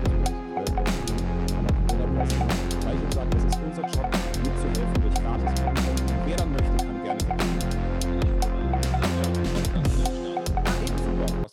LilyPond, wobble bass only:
\new Staff \with { instrumentName = "Wobble bass" } { \clef bass \time 4/4 \key f \minor \tempo 4 = 147 f,,8 r4 f,,4 f,,4. | f,,8 f,,8 c,4 f,,4 ees,,16 f,,8. | f,,8 r4 f,,4 f,,4. | f,,8 f,,8 c,4 c,4 f,,8 f,,16 f,,16 |
f,,8 r4 f,,4 f,,4. | f,,8 f,,8 c,4 f,4 f,,8 ees,,8 | f,,8 r4 f,,4 f,,4. | }